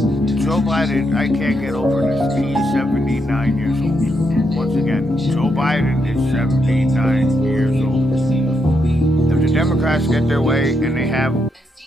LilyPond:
<<
  \new Staff \with { instrumentName = "Grand piano" } { \time 4/4 \key aes \major \tempo 4 = 84 r2 r8 des''16 ees''16 f''8 aes''8 | r1 | r1 | r1 | }
  \new Staff \with { instrumentName = "Grand piano" } { \clef bass \time 4/4 \key aes \major des,16 aes,16 des16 aes,16 des16 des'16 aes,16 des'16 aes,16 bes'16 des16 aes,16 des16 des'16 aes,16 des'16 | des,16 aes,16 des16 aes,16 des16 fes16 aes,16 fes16 aes,16 bes'16 des16 aes,16 des16 fes16 aes,16 fes16 | c,16 g,16 c16 g,16 c16 c'16 g,16 c'16 g,16 aes'16 c16 g,16 c16 c'16 g,16 c'16 | ees,16 bes,16 ees16 bes,16 ees16 g16 bes,16 g16 bes,16 bes'16 ees16 bes,16 ees16 g16 bes,16 g16 | }
>>